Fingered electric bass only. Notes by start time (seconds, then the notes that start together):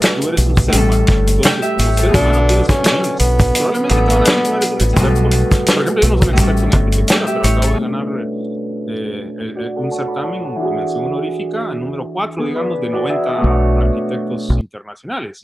0.38 B1
0.73 A1
1.09 G1
1.79 A1
2.14 B1
3.20 B1
3.91 A1
4.81 A1
4.97 B1
6.03 B1
6.38 A1
6.73 G1
7.44 A1
13.44 B1
14.50 B1